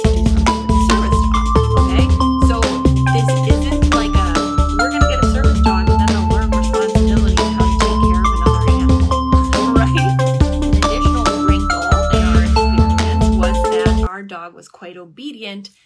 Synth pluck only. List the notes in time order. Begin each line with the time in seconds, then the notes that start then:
Already playing: A4 C5
0.05 A3
0.26 A3
0.48 A3
0.69 A3
0.91 A3
1.12 A3
1.34 C6
1.55 A4
1.77 C4
1.98 C4
2.21 C4
2.42 C4
2.63 C4
2.85 C4
3.06 G5
3.28 C5
3.50 D4
3.71 D4
3.93 D4
4.15 D4
4.36 D4
4.58 D4
4.79 F5
5.01 D5
5.23 A3
5.44 A3
5.66 A3
5.88 A3
6.09 A3
6.30 A3
6.52 C5
6.73 A4
6.95 A3
7.17 A3
7.38 A3
7.60 A3
7.81 A3
8.02 A3
8.24 C6
8.46 A4
8.67 C4
8.89 C4
9.11 C4
9.33 C4
9.54 C4
9.76 C4
9.97 G5
10.19 C5
10.41 D4
10.62 D4
10.84 D4
11.05 D4
11.26 D4
11.49 D4
11.70 F5
11.92 D5
12.13 A3
12.35 A3
12.56 A3
12.78 A3
13.00 A3
13.21 A3
13.43 C5
13.64 A4
13.86 A3